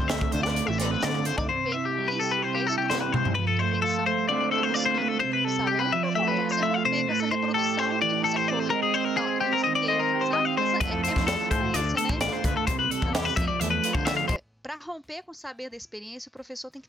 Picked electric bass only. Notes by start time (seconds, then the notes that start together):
0.00 D2
0.33 D2
0.68 A1
1.03 D3
1.38 D2
10.81 F2
11.16 F2
11.51 A2
11.74 D2
12.09 A1
12.44 D2
12.68 C2
13.02 E2
13.37 F2
13.61 E2
13.95 D3
14.29 B1